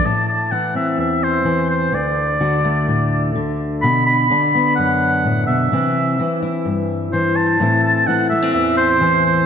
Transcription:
<<
  \new Staff \with { instrumentName = "Oboe" } { \time 4/4 \key a \dorian \tempo 4 = 127 a''8 a''8 fis''8 e''8 e''8 c''4 c''8 | d''2. r4 | b''8 b''4. fis''4. e''8~ | e''4. r4. c''8 a''8~ |
a''8 a''8 fis''8 e''8 e''8 c''4 c''8 | }
  \new Staff \with { instrumentName = "Steel-string acoustic guitar" } { \clef bass \time 4/4 \key a \dorian << { r4 e'8 c'2~ c'8 | r4 fis'8 a2~ a8 | r4 d'8 b2~ b8 | <e c' e'>4 e'8 e'2~ e'8 |
<e a c' e'>4 e'8 a16 c'2~ c'16 | } \\ { a,4 e4 e,4 e4 | d,4 d4 a,4 d4 | b,4 d4 fis,4 a,8 b,8 | c4 e4 g,4 e4 |
a,4 e4 e,4 e4 | } >> }
>>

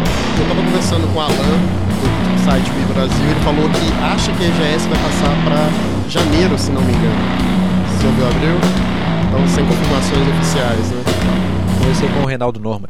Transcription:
<<
  \new Staff \with { instrumentName = "Distorted electric guitar" } { \clef bass \time 4/4 \key b \minor \tempo 4 = 98 <b,, fis, b,>8 <e, b, e>8. <b,, fis,>8 r16 <b,, fis,>16 <b,, fis,>16 <b,, fis,>8 <b,, fis,>16 <a, e>16 <b,, fis, b,>8~ | <b,, fis, b,>16 <b,, fis,>16 <b,, fis,>16 <b,, fis,>16 <d, a, d>8 <e, b, e>8 <b,, fis,>16 <b,, fis, b,>8 <a, e>16 <b,, fis,>16 <eis, c eis>8. | <b,, fis, b,>8 <e, b, e>8. <b,, fis,>8 r16 <b,, fis,>16 <b,, fis,>16 <b,, fis,>8 <b,, fis,>16 <a, e>16 <b,, fis, b,>8~ | <b,, fis, b,>16 <b,, fis,>16 <b,, fis,>16 <b,, fis,>16 <d, a, d>8 <e, b, e>8 <b,, fis,>16 <b,, fis, b,>8 <a, e>16 <b,, fis,>16 <eis, c eis>8. |
<b,, fis, b,>8 <e, b, e>8. <b,, fis,>8 r16 <b,, fis,>16 <b,, fis,>16 <b,, fis,>8 <b,, fis,>16 <a, e>16 <b,, fis, b,>8 | }
  \new Staff \with { instrumentName = "Distorted electric guitar" } { \clef bass \time 4/4 \key b \minor <b,, fis, b,>8 <e, b, e>8. <b,, fis,>8 r16 <b,, fis,>16 <b,, fis,>16 <b,, fis,>8 <b,, fis,>16 <a, e>16 <b,, fis, b,>8~ | <b,, fis, b,>16 <b,, fis,>16 <b,, fis,>16 <b,, fis,>16 <d, a, d>8 <e, b, e>8 <b,, fis,>16 <b,, fis, b,>8 <a, e>16 <b,, fis,>16 <eis, c eis>8. | <b,, fis, b,>8 <e, b, e>8. <b,, fis,>8 r16 <b,, fis,>16 <b,, fis,>16 <b,, fis,>8 <b,, fis,>16 <a, e>16 <b,, fis, b,>8~ | <b,, fis, b,>16 <b,, fis,>16 <b,, fis,>16 <b,, fis,>16 <d, a, d>8 <e, b, e>8 <b,, fis,>16 <b,, fis, b,>8 <a, e>16 <b,, fis,>16 <eis, c eis>8. |
<b,, fis, b,>8 <e, b, e>8. <b,, fis,>8 r16 <b,, fis,>16 <b,, fis,>16 <b,, fis,>8 <b,, fis,>16 <a, e>16 <b,, fis, b,>8 | }
  \new Staff \with { instrumentName = "Picked electric bass" } { \clef bass \time 4/4 \key b \minor b,,,8 e,,8. b,,,8 r16 b,,,16 b,,,16 b,,,8 b,,,16 a,,16 b,,,8~ | b,,,16 b,,,16 b,,,16 b,,,16 d,,8 e,,8 b,,,16 b,,,8 a,,16 b,,,16 eis,,8. | b,,,8 e,,8. b,,,8 r16 b,,,16 b,,,16 b,,,8 b,,,16 a,,16 b,,,8~ | b,,,16 b,,,16 b,,,16 b,,,16 d,,8 e,,8 b,,,16 b,,,8 a,,16 b,,,16 eis,,8. |
b,,,8 e,,8. b,,,8 r16 b,,,16 b,,,16 b,,,8 b,,,16 a,,16 b,,,8 | }
  \new DrumStaff \with { instrumentName = "Drums" } \drummode { \time 4/4 <cymc bd>8 bd8 hho4 <hho sn>16 bd8. hho16 bd8. | <hho bd>4 <hho bd>8 bd8 <hho sn>16 bd8 bd16 hho4 | <cymc bd>8 bd8 hho16 sn8. <hho sn>16 bd8. hho16 bd8. | <hho bd>4 <hho bd>16 sn16 bd8 <hho sn>16 bd8. bd8 toml16 sn16 |
<cymc bd>8 bd8 hho4 <hho sn>16 bd8. hho16 bd8. | }
>>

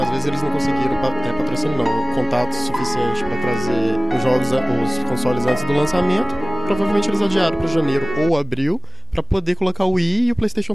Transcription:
<<
  \new Staff \with { instrumentName = "Felt piano" } { \time 3/4 \key fis \mixolydian \tempo 4 = 66 << { gis''2 ais''4 | b''4. fis''8 e''4 | dis''2 cis''4 | } \\ { fis,16 gis'16 cis'16 gis'16 cis'16 gis'16 cis'16 gis'16 cis'16 gis'16 cis'16 gis'16 | e,16 gis'16 cis'16 gis'16 cis'16 gis'16 cis'16 gis'16 cis'16 gis'16 cis'16 gis'16 | fis,16 fis'16 gis'16 fis'16 gis'16 fis'16 gis'16 fis'16 gis'16 fis'16 gis'16 fis'16 | } >> }
  \new Staff \with { instrumentName = "Cello" } { \time 3/4 \key fis \mixolydian dis'8 cis'8 dis'4 cis'4 | gis'8 fis'8 e'8 cis'8 cis'8 b8 | dis'8 cis'8 dis'4 e'8 fis'8 | }
  \new Staff \with { instrumentName = "Double bass" } { \clef bass \time 3/4 \key fis \mixolydian fis,,2. | e,,2. | fis,,2. | }
>>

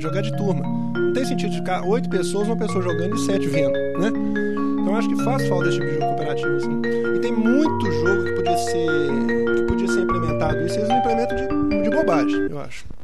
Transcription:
\new Staff \with { instrumentName = "Marimba" } { \time 3/4 \key bes \dorian \tempo 4 = 73 << { r4 f'8 r4. | r4 des''8 r4. | r4 f''8 r4. | r4 f''8 r4. |
r4 g''8 r4. | } \\ { \tuplet 3/2 { des8 f8 bes8~ bes8 f8 ees8 f8 f'8 f8 } | bes,16 aes'16 des'16 aes'8 aes'16 des'16 aes16 aes'16 des'16 aes16 des'16 | des16 bes'16 f'16 bes'8 bes'16 f'16 bes16 bes'16 f'16 bes16 f'16 | g,16 bes'16 f'16 bes'8 bes'16 f'16 bes16 bes'16 f'16 bes16 f'16 |
bes,16 d''16 g'16 d''8 d''16 g'16 d'16 d''16 g'16 d'16 g'16 | } >> }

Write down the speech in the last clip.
jogar de turma. Não tem sentido de ficar oito pessoas, uma pessoa jogando e sete vendo, né? Então acho que faz falta esse tipo de jogo cooperativo, assim. E tem muito jogo que podia ser. que podia ser implementado. Isso eles não implementam de, de bobagem, eu acho.